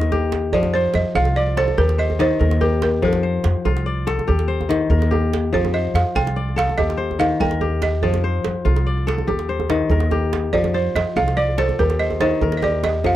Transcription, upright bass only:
0.00 0.53 D#2 medium
0.53 0.88 F2 medium
0.94 1.03 F2 medium
1.16 1.68 C2 medium
1.78 2.31 D#2 medium
2.41 3.03 D#2 loud
3.03 3.38 F2 medium
3.45 3.54 F2 medium
3.66 4.18 C2 medium
4.29 4.81 D#2 medium
4.90 5.53 D#2 loud
5.53 5.88 F2 medium
5.94 6.03 F2 medium
6.16 6.68 C2 medium
6.78 7.31 D#2 medium
7.40 8.03 D#2 loud
8.03 8.38 F2 medium
8.45 8.54 F2 medium
8.66 9.18 C2 medium
9.28 9.81 D#2 medium
9.89 10.53 D#2 medium
10.53 10.88 F2 medium
10.95 11.04 F2 medium
11.16 11.69 C2 medium
11.79 12.32 D#2 medium
12.41 13.04 D#2 medium
13.04 13.16 F2 medium

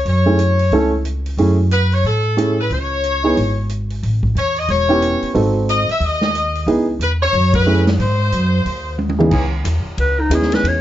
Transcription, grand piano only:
0.26 0.37 A3 medium
0.26 0.37 C#4 soft
0.26 0.37 E4 soft
0.26 0.37 G#4 medium
0.73 0.90 A3 medium
0.73 0.91 C#4 medium
0.73 0.91 E4 medium
0.73 0.91 A4 medium
1.39 1.57 A3 medium
1.39 1.56 C#4 soft
1.39 1.57 E4 soft
1.39 1.57 G#4 medium
2.37 2.55 A3 medium
2.37 2.56 C#4 soft
2.37 2.56 E4 soft
2.37 2.56 G#4 medium
3.23 3.35 B3 medium
3.23 3.35 D#4 medium
3.23 3.35 E4 soft
3.23 3.36 G#4 medium
4.89 5.32 B3 medium
4.89 5.32 C#4 medium
4.89 5.33 E4 soft
4.89 5.33 G4 medium
5.34 5.84 C4 soft
5.34 5.84 D#4 soft
5.34 5.84 F#4 soft
5.34 5.84 A4 medium
6.67 6.86 B3 medium
6.67 6.86 D#4 medium
6.67 6.86 E4 soft
6.67 6.86 G#4 medium
7.67 7.85 A3 medium
7.67 7.85 C#4 soft
7.67 7.85 E4 soft
7.67 7.85 G#4 medium
9.19 9.30 C#3 soft
9.19 9.30 B3 soft
9.19 9.30 D#4 soft
9.19 9.30 E4 soft
9.19 9.31 G#4 medium
10.31 10.80 B3 soft
10.31 10.80 C#4 soft
10.31 10.80 D#4 soft
10.31 10.80 E4 soft
10.31 10.80 G#4 medium

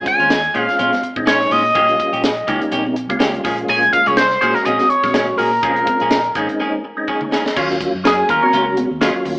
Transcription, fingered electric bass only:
0.20 0.48 D#2 medium
0.55 0.66 A#2 medium
0.79 0.90 A#1 medium
1.03 muted fingered electric bass stroke soft
1.16 1.44 A#1 medium
1.51 1.71 A#2 medium
1.75 1.95 A#1 medium
2.13 2.41 A#1 medium
2.48 2.59 C#2 medium
2.72 3.10 A#1 medium
3.10 3.38 C#2 medium
3.45 3.64 A#1 medium
3.68 3.88 A#1 medium
4.07 4.35 C2 medium
4.42 4.53 A#2 medium
4.67 4.77 A#1 medium
4.91 muted fingered electric bass stroke soft
5.04 5.32 A#1 medium
5.40 5.59 A#2 medium
5.63 5.82 A#1 medium
6.01 6.29 A#1 medium
6.35 6.46 G#1 medium
7.57 7.87 D#2 medium
7.94 8.22 F#2 medium
8.29 8.40 D#2 medium
8.53 8.83 C#2 medium
8.91 9.10 D#2 loud
9.16 muted fingered electric bass stroke soft
9.26 9.36 D#2 medium

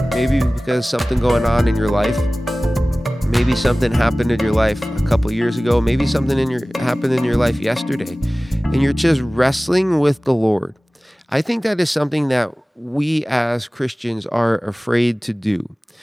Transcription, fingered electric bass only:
0.00 0.24 E1 loud
0.28 0.49 G1 medium
1.16 1.37 G#1 medium
1.46 1.55 E1 medium
1.59 2.59 A1 loud
2.63 2.73 A1 medium
2.76 2.98 E1 loud
3.22 3.32 G1 medium
3.35 3.57 A1 loud
3.65 3.86 A1 loud
3.94 5.00 D2 loud
4.99 5.20 A1 medium
5.87 5.96 C2 medium
6.00 6.43 D2 medium
7.34 7.55 D2 medium
8.22 8.43 A#1 medium
8.52 8.61 A1 medium
8.65 12.42 D2 medium

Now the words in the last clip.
Maybe because something going on in your life? Maybe something happened in your life a couple years ago maybe something in your happened in your life yesterday and you're just wrestling with the lord. I think that is something that we as christians are afraid to do.